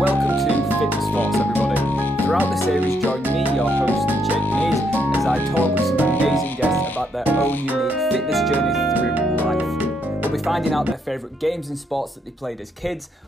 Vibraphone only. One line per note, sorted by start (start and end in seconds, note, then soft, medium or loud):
0.08 0.28 G5 loud
0.29 0.88 F5 loud
0.71 0.91 C6 loud
0.92 1.31 A#5 loud
1.34 1.74 G#5 medium
1.77 1.97 A#5 medium
1.97 2.57 G#5 medium
3.25 3.45 E5 loud
3.46 3.66 F5 medium
3.67 3.88 G5 loud
3.90 4.09 G#5 loud
4.10 4.30 A5 loud
4.31 4.51 A#5 loud
4.51 4.72 G#5 medium
4.73 4.93 G5 medium
4.94 5.15 A#5 loud
5.15 5.28 G#5 loud
5.58 5.78 D#5 loud
5.79 5.99 C5 medium
5.99 6.13 E5 loud
5.99 6.13 F#5 loud
5.99 6.13 A#5 loud
6.21 6.34 E5 medium
6.21 6.34 F#5 loud
6.21 6.35 A#5 medium
6.63 6.76 E5 loud
6.63 6.76 F#5 loud
6.63 6.76 A#5 loud
7.26 7.39 C#5 medium
7.26 7.39 F5 loud
7.26 7.39 G#5 loud
7.70 7.91 C5 medium
7.91 8.34 D#5 loud
8.34 8.72 F5 loud
8.75 9.19 F5 medium
9.18 9.39 D#5 loud
9.39 10.20 C#5 medium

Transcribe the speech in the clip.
Welcome to Fitness Thoughts, everybody. Throughout the series, join me, your host, Jake Mees, as I talk with some amazing guests about their own unique fitness journey through life. We'll be finding out their favourite games and sports that they played as kids,